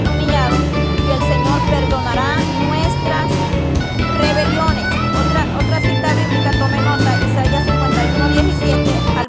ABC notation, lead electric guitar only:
X:1
M:4/4
L:1/16
Q:1/4=130
K:Dlyd
V:1 name="Lead electric guitar"
f2 d2 e2 d4 B4 ^A2- | ^A2 A12 z2 | f2 e2 g2 f4 e4 z2 | =c'2 a2 b2 a4 f4 z2 |
a2 e2 f4 f3 d3 ^A2 |]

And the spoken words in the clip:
y humillado y el Señor perdonará nuestras rebeliones. Otra, otra cita bíblica, tome nota, Isaías 51, 17 al